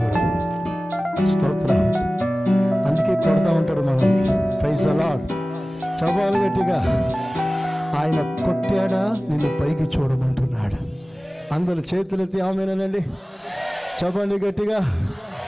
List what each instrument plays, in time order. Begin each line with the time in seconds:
Already playing: nylon-string guitar F#3 D#4 A4 D5, grand piano E4 A4 C5 F#5, tine electric piano F#5
0.10 nylon-string guitar F3, grand piano D#4 G4 A4, shaker
0.14 grand piano D5 F5, tine electric piano A5
0.39 shaker
0.65 nylon-string guitar D#4 A4 D5
0.90 tine electric piano F5, shaker
0.99 tine electric piano G5
1.05 tine electric piano F5
1.13 nylon-string guitar E3 G3, grand piano E4, shaker
1.17 nylon-string guitar D4 F#4, grand piano D5 F#5, tine electric piano D5
1.42 shaker
1.68 nylon-string guitar G3 D4 F#4, tine electric piano E5, shaker
1.93 tine electric piano F#5, shaker
2.19 nylon-string guitar B2, tine electric piano D5, shaker
2.45 nylon-string guitar G3 D4 F#4, shaker
2.72 tine electric piano E5
2.96 tine electric piano E5, shaker
3.19 grand piano E4 D5, shaker
3.23 nylon-string guitar E3 G3 D4 F#4, grand piano E5
3.47 tine electric piano C5, shaker
3.77 tine electric piano C5
3.99 nylon-string guitar G3 D4 F#4, shaker
4.03 tine electric piano D5
4.25 nylon-string guitar B2, tine electric piano E5, shaker
4.51 shaker
4.75 nylon-string guitar G3 D4, grand piano E4 G4 D5
4.79 nylon-string guitar F#4
5.02 shaker
5.29 nylon-string guitar E3 C#4 G4 B4, shaker
5.54 shaker
5.80 tine electric piano F#5, shaker
6.06 nylon-string guitar C#4 G4 B4, tine electric piano G5, shaker
6.32 nylon-string guitar B2, tine electric piano A5, shaker
6.58 tine electric piano G5, shaker
6.84 nylon-string guitar C#4 G4 B4, tine electric piano E5
7.09 shaker
7.14 tine electric piano A5
7.35 nylon-string guitar E3 C#4 G4 B4, shaker
7.39 tine electric piano G5
7.61 tine electric piano F#5, shaker
8.12 nylon-string guitar C#4 G4 B4, shaker
8.37 nylon-string guitar B2, shaker
8.42 tine electric piano E5
8.63 nylon-string guitar C#4 G4 B4, shaker
8.88 shaker
9.14 shaker
9.38 nylon-string guitar E3 C#4, shaker
9.42 nylon-string guitar G4 B4, tine electric piano B4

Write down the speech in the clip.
చూడం. స్తోత్రం. అందుకే కొడతా ఉంటాడు మనల్ని ప్రైజ్ అలాడ్ చపాలు గట్టిగా. ఆయన కొట్టాడా? నిన్ను పైకి చూడమంటున్నాడు. అందరు చేతులెత్తి ఆమెనండి. చెప్పండి గట్టిగా.